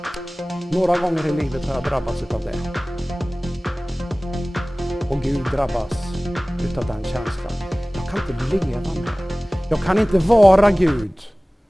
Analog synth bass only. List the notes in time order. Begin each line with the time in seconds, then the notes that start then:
1.63 F1
2.08 F1
2.53 F1
2.98 F1
3.43 F1
3.88 F1
4.34 F1
4.79 F1
5.24 F1
5.69 F1
6.14 F1
6.59 F1
7.04 F1
7.49 F1
7.94 F1
8.39 F1
8.85 F1
9.30 F1
9.75 F1
10.20 F1
10.65 F1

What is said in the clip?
Några gånger i livet har jag drabbats av det. Och Gud drabbas utav den känslan. Jag kan inte leva med. Jag kan inte vara Gud.